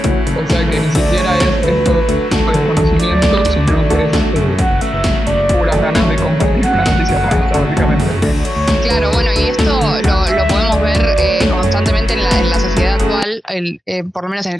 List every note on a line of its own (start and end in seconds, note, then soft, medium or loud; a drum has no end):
0.00 0.93 C#3 medium
0.00 0.93 E3 medium
0.00 0.93 A3 medium
0.00 0.93 E4 medium
0.00 0.50 C#5 loud
0.00 closed hi-hat medium
0.04 0.14 F#1 loud
0.04 0.22 A3 loud
0.04 0.22 C#4 loud
0.04 0.22 E4 loud
0.04 0.22 F#4 loud
0.04 kick loud
0.27 0.36 F#1 loud
0.27 0.45 A3 medium
0.27 0.45 C#4 medium
0.27 0.45 E4 medium
0.27 0.45 A4 loud
0.27 closed hi-hat medium
0.50 0.59 E1 medium
0.50 0.68 A3 medium
0.50 0.68 C#4 medium
0.50 0.68 E4 medium
0.50 0.68 A4 loud
0.50 kick loud
0.50 snare loud
0.50 closed hi-hat medium
0.72 0.82 A1 medium
0.72 0.90 A3 medium
0.72 0.90 C#4 medium
0.72 0.90 E4 medium
0.72 0.90 A4 loud
0.72 open hi-hat medium
0.95 1.05 D2 loud
0.95 4.33 D3 medium
0.95 8.18 F#3 medium
0.95 1.13 A3 medium
0.95 13.23 A3 medium
0.95 1.13 D4 medium
0.95 11.59 F#4 medium
0.95 1.13 F#4 medium
0.95 1.13 A4 loud
0.95 1.19 D5 loud
0.95 kick loud
0.95 closed hi-hat medium
0.95 crash loud
1.06 1.16 D2 loud
1.18 1.36 A3 medium
1.18 1.36 D4 medium
1.18 1.36 F#4 medium
1.18 1.36 G#4 medium
1.18 1.63 C#5 loud
1.18 closed hi-hat medium
1.29 1.39 D2 medium
1.40 1.50 D2 loud
1.40 1.59 A3 medium
1.40 1.59 D4 medium
1.40 1.59 F#4 medium
1.40 1.59 A4 medium
1.40 kick loud
1.40 snare loud
1.40 closed hi-hat medium
1.63 1.73 D2 loud
1.63 1.81 A3 medium
1.63 1.81 D4 medium
1.63 1.81 F#4 medium
1.63 1.81 A4 medium
1.63 2.27 B4 loud
1.63 closed hi-hat medium
1.75 1.84 D2 loud
1.86 1.95 D2 loud
1.86 2.04 A3 medium
1.86 2.04 D4 medium
1.86 2.04 F#4 medium
1.86 2.04 A4 medium
1.86 kick loud
1.86 closed hi-hat medium
2.09 2.18 D2 medium
2.09 2.27 A3 medium
2.09 2.27 D4 medium
2.09 2.27 F#4 medium
2.09 2.27 A4 loud
2.09 closed hi-hat medium
2.31 2.41 D2 loud
2.31 2.50 A3 loud
2.31 2.50 D4 medium
2.31 2.50 F#4 medium
2.31 2.74 A4 loud
2.31 2.50 A4 loud
2.31 kick loud
2.31 snare loud
2.31 closed hi-hat medium
2.54 2.64 D3 loud
2.54 2.72 A3 medium
2.54 2.72 D4 medium
2.54 2.72 F#4 medium
2.54 2.72 A4 medium
2.54 closed hi-hat medium
2.77 2.86 D2 loud
2.77 2.95 A3 medium
2.77 2.95 D4 medium
2.77 2.95 F#4 medium
2.77 2.98 A4 medium
2.77 2.95 A4 loud
2.77 kick loud
2.77 closed hi-hat medium
2.88 2.98 D2 loud
3.00 3.18 A3 medium
3.00 3.18 D4 medium
3.00 3.18 F#4 medium
3.00 3.18 A4 medium
3.00 4.32 D5 loud
3.00 closed hi-hat medium
3.11 3.20 D2 loud
3.22 3.32 D2 loud
3.22 3.40 A3 medium
3.22 3.40 D4 medium
3.22 3.40 F#4 medium
3.22 3.40 A4 medium
3.22 kick loud
3.22 snare loud
3.22 closed hi-hat medium
3.45 3.55 D2 loud
3.45 3.63 A3 medium
3.45 3.63 D4 medium
3.45 3.63 F#4 medium
3.45 3.63 A4 medium
3.45 closed hi-hat medium
3.56 3.66 D2 loud
3.68 3.77 D2 loud
3.68 3.86 A3 medium
3.68 3.86 D4 medium
3.68 3.86 F#4 medium
3.68 3.86 A4 loud
3.68 kick loud
3.68 closed hi-hat medium
3.90 4.00 D2 loud
3.90 4.09 A3 loud
3.90 4.09 D4 loud
3.90 4.09 F#4 loud
3.90 4.09 A4 loud
3.90 closed hi-hat medium
4.13 4.23 D2 loud
4.13 4.31 A3 loud
4.13 4.31 D4 loud
4.13 4.31 F#4 loud
4.13 4.31 A4 loud
4.13 kick loud
4.13 snare loud
4.13 closed hi-hat medium
4.36 4.65 F#2 loud
4.36 8.18 C#3 medium
4.36 4.72 A3 loud
4.36 4.72 C#4 medium
4.36 4.72 F#4 medium
4.36 4.72 A4 loud
4.36 closed hi-hat medium
4.59 4.74 F#5 loud
4.59 kick loud
4.59 closed hi-hat medium
4.70 4.80 F#1 loud
4.74 4.83 F#5 medium
4.81 5.00 A3 medium
4.81 5.00 C#4 medium
4.81 5.00 F#4 medium
4.81 5.00 B4 medium
4.81 5.26 E5 loud
4.81 closed hi-hat medium
4.93 5.02 F#1 loud
5.04 5.14 F#1 loud
5.04 5.22 A3 medium
5.04 5.22 C#4 medium
5.04 5.22 F#4 medium
5.04 5.22 A4 medium
5.04 kick loud
5.04 snare loud
5.04 closed hi-hat medium
5.27 5.36 F#1 loud
5.27 5.45 A3 medium
5.27 5.45 C#4 medium
5.27 5.45 F#4 medium
5.27 5.45 A4 medium
5.27 5.97 D5 loud
5.27 closed hi-hat medium
5.38 5.48 F#1 loud
5.49 5.59 F#1 loud
5.49 5.68 A3 medium
5.49 5.68 C#4 medium
5.49 5.68 F#4 medium
5.49 5.68 A4 medium
5.49 kick loud
5.49 closed hi-hat medium
5.72 5.82 F#1 loud
5.72 5.90 A3 loud
5.72 5.90 C#4 medium
5.72 5.90 F#4 medium
5.72 5.90 A4 loud
5.72 closed hi-hat medium
5.95 6.05 F#1 loud
5.95 6.13 A3 loud
5.95 6.13 C#4 medium
5.95 6.13 F#4 medium
5.95 6.13 A4 loud
5.95 6.40 C#5 medium
5.95 kick loud
5.95 snare loud
5.95 closed hi-hat medium
6.18 6.27 F#2 loud
6.18 6.36 A3 medium
6.18 6.36 C#4 medium
6.18 6.36 F#4 medium
6.18 6.36 A4 medium
6.18 closed hi-hat medium
6.40 6.50 F#1 loud
6.40 6.59 A3 loud
6.40 6.59 C#4 medium
6.40 6.59 F#4 medium
6.40 6.59 G#4 loud
6.40 6.51 C#5 medium
6.40 kick loud
6.40 closed hi-hat medium
6.52 6.61 F#1 loud
6.63 6.81 A3 medium
6.63 6.81 C#4 medium
6.63 6.81 F#4 medium
6.63 6.81 A4 medium
6.63 7.95 F#5 loud
6.63 closed hi-hat medium
6.74 6.84 F#1 loud
6.86 6.96 F#1 loud
6.86 7.04 A3 medium
6.86 7.04 C#4 medium
6.86 7.04 F#4 medium
6.86 7.04 A4 medium
6.86 kick loud
6.86 snare loud
6.86 closed hi-hat medium
7.08 7.18 F#1 loud
7.08 7.27 A3 medium
7.08 7.27 C#4 medium
7.08 7.27 F#4 medium
7.08 7.27 A4 medium
7.08 open hi-hat medium
7.20 7.29 F#1 loud
7.31 7.41 F#1 loud
7.31 7.50 A3 medium
7.31 7.50 C#4 medium
7.31 7.50 F#4 medium
7.31 7.50 G#4 loud
7.31 kick loud
7.31 closed hi-hat medium
7.54 7.64 F#1 loud
7.54 7.72 A3 loud
7.54 7.72 C#4 loud
7.54 7.72 F#4 loud
7.54 7.72 A4 loud
7.54 closed hi-hat medium
7.77 7.86 F#1 loud
7.77 7.95 A3 loud
7.77 7.95 C#4 loud
7.77 7.95 F#4 loud
7.77 7.95 A4 loud
7.77 kick loud
7.77 closed hi-hat medium
7.77 high tom medium
7.88 mid tom medium
7.99 8.09 F#2 loud
7.99 8.18 A3 medium
7.99 8.18 C#4 medium
7.99 8.18 F#4 medium
7.99 8.18 G#4 loud
7.99 mid tom loud
7.99 open hi-hat medium
8.11 floor tom medium
8.22 8.32 D2 loud
8.22 11.60 D3 medium
8.22 13.23 F#3 medium
8.22 8.40 A3 loud
8.22 8.40 D4 medium
8.22 8.40 F#4 medium
8.22 8.40 A4 loud
8.22 8.29 D5 loud
8.22 kick loud
8.22 crash medium
8.34 8.43 D2 loud
8.38 8.46 D5 medium
8.45 8.63 A3 medium
8.45 8.63 D4 medium
8.45 8.63 F#4 medium
8.45 8.63 A4 medium
8.45 8.92 C#5 loud
8.45 closed hi-hat medium
8.56 8.66 D2 medium
8.68 8.77 D2 loud
8.68 8.86 A3 medium
8.68 8.86 D4 medium
8.68 8.86 F#4 medium
8.68 8.86 A4 medium
8.68 kick loud
8.68 snare loud
8.68 closed hi-hat medium
8.90 9.00 D2 loud
8.90 9.09 A3 medium
8.90 9.09 D4 medium
8.90 9.09 F#4 medium
8.90 9.09 A4 medium
8.90 9.58 B4 loud
8.90 closed hi-hat medium
9.02 9.11 D2 loud
9.13 9.23 D2 loud
9.13 9.31 A3 medium
9.13 9.31 D4 medium
9.13 9.31 F#4 medium
9.13 9.31 A4 medium
9.13 kick loud
9.13 closed hi-hat medium
9.36 9.45 D2 medium
9.36 9.54 A3 loud
9.36 9.54 D4 medium
9.36 9.54 F#4 medium
9.36 9.54 A4 loud
9.36 closed hi-hat medium
9.59 9.68 D2 loud
9.59 9.77 A3 loud
9.59 9.77 D4 medium
9.59 9.77 F#4 medium
9.59 10.01 A4 loud
9.59 9.77 A4 loud
9.59 kick loud
9.59 snare loud
9.59 closed hi-hat medium
9.81 9.91 D3 loud
9.81 10.00 A3 medium
9.81 10.00 D4 medium
9.81 10.00 F#4 medium
9.81 10.00 A4 medium
9.81 closed hi-hat medium
10.04 10.14 D2 loud
10.04 10.22 A3 medium
10.04 10.22 D4 medium
10.04 10.22 F#4 medium
10.04 10.22 A4 loud
10.04 10.14 F#5 loud
10.04 kick loud
10.04 closed hi-hat medium
10.15 10.25 D2 loud
10.27 10.45 A3 medium
10.27 10.45 D4 medium
10.27 10.45 F#4 medium
10.27 10.45 G#4 medium
10.27 10.74 E5 loud
10.27 closed hi-hat medium
10.38 10.48 D2 medium
10.49 10.59 D2 loud
10.49 10.68 A3 medium
10.49 10.68 D4 medium
10.49 10.68 F#4 medium
10.49 10.68 A4 medium
10.49 kick loud
10.49 snare loud
10.49 closed hi-hat medium
10.72 10.82 D2 loud
10.72 10.90 A3 medium
10.72 10.90 D4 medium
10.72 10.90 F#4 medium
10.72 10.90 A4 medium
10.72 11.40 D5 loud
10.72 closed hi-hat medium
10.84 10.93 D2 loud
10.95 11.05 D2 loud
10.95 11.13 A3 medium
10.95 11.13 D4 medium
10.95 11.13 F#4 medium
10.95 11.13 A4 medium
10.95 kick loud
10.95 closed hi-hat medium
11.18 11.27 D2 loud
11.18 11.36 A3 loud
11.18 11.36 D4 medium
11.18 11.36 F#4 medium
11.18 11.36 B4 loud
11.18 closed hi-hat medium
11.40 11.50 D2 loud
11.40 11.59 A3 loud
11.40 11.59 D4 medium
11.40 11.59 F#4 medium
11.40 11.59 A4 loud
11.40 11.83 C#5 loud
11.40 kick loud
11.40 snare loud
11.40 closed hi-hat medium
11.63 11.92 F#2 loud
11.63 13.23 C#3 medium
11.63 12.00 A3 medium
11.63 12.00 C#4 medium
11.63 12.00 F#4 medium
11.63 13.23 F#4 medium
11.63 12.00 A4 medium
11.63 closed hi-hat medium
11.86 11.96 C#5 loud
11.86 kick loud
11.86 closed hi-hat medium
11.97 12.07 F#1 loud
12.09 12.27 A3 medium
12.09 12.27 C#4 medium
12.09 12.27 F#4 medium
12.09 12.27 A4 medium
12.09 12.78 B4 loud
12.09 closed hi-hat medium
12.20 12.30 F#1 loud
12.31 12.41 F#1 loud
12.31 12.50 A3 medium
12.31 12.50 C#4 medium
12.31 12.50 F#4 medium
12.31 12.50 A4 medium
12.31 kick loud
12.31 snare loud
12.31 closed hi-hat medium
12.54 12.64 F#1 loud
12.54 12.72 A3 medium
12.54 12.72 C#4 medium
12.54 12.72 F#4 medium
12.54 12.72 B4 medium
12.54 closed hi-hat medium
12.65 12.75 F#1 loud
12.77 12.86 F#1 loud
12.77 12.95 A3 medium
12.77 12.95 C#4 medium
12.77 12.95 F#4 medium
12.77 13.23 A4 medium
12.77 12.95 A4 medium
12.77 kick loud
12.77 closed hi-hat medium
13.00 13.09 F#1 loud
13.00 13.18 A3 loud
13.00 13.18 C#4 medium
13.00 13.18 F#4 medium
13.00 13.18 G#4 loud
13.00 closed hi-hat medium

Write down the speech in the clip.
O sea que ni siquiera es esto de desconocimiento, sino que es eh, puras ganas de compartir una noticia falsa, básicamente. Claro, bueno, y esto lo, podemos ver eh, constantemente en la, sociedad actual, eh, por lo menos en el